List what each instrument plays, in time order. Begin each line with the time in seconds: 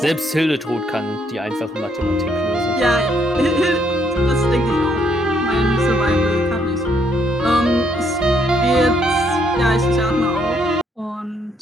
Already playing: soprano saxophone D#5
0.11 marimba D#4, soprano saxophone C5
0.38 marimba F4
0.65 marimba D#4, soprano saxophone G#4
0.92 marimba C4
1.19 marimba C#4
1.47 marimba D#4, soprano saxophone A#4
1.75 marimba F4, soprano saxophone C5
1.80 soprano saxophone C#5
1.89 soprano saxophone C5
2.00 upright bass F2, marimba D#4, viola F4
2.28 marimba F4, soprano saxophone D#5
2.54 marimba D#4, soprano saxophone F5
2.81 upright bass C2, marimba F4, soprano saxophone D#5
3.09 marimba F4, soprano saxophone C5
3.35 upright bass F2, marimba D#4, soprano saxophone C5
3.62 marimba F4
3.90 marimba D#4
4.15 upright bass C2, marimba F4, viola G#4, soprano saxophone C5
4.43 marimba F4, soprano saxophone A#4
4.70 upright bass F2, marimba D#4, viola G4
4.97 marimba F4, soprano saxophone G#4
5.23 marimba D#4, soprano saxophone G4
5.51 upright bass C2, marimba F4, soprano saxophone G#4
5.78 marimba F4, soprano saxophone C5
6.05 upright bass F2, marimba D#4, soprano saxophone C5
6.32 marimba F4
6.59 marimba D#4
6.80 soprano saxophone C5
6.85 upright bass C2, marimba F4, soprano saxophone A#4
7.12 marimba F4, soprano saxophone C5
7.40 upright bass F2, marimba D#4, viola F4, soprano saxophone C#5
7.66 marimba F4, soprano saxophone D#5
7.94 marimba D#4, soprano saxophone F5
8.20 upright bass C2, marimba F4, soprano saxophone D#5
8.48 marimba F4, soprano saxophone F5
8.75 upright bass F2, marimba D#4
9.02 marimba F4, soprano saxophone G5
9.28 marimba D#4, soprano saxophone G#5
9.56 upright bass C2, marimba F4, soprano saxophone A#4
9.82 marimba F4, soprano saxophone C5
10.10 upright bass F2, marimba D#4, viola F4
10.37 marimba F4, soprano saxophone D#5
10.64 marimba D#4, soprano saxophone D#5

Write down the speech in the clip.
Selbst Hildetrud kann die einfache Mathematik lösen. Ja, das denke ich auch. Mein Survival kann ich. Ähm, ich gehe jetzt, ja, ich, ich atme auf und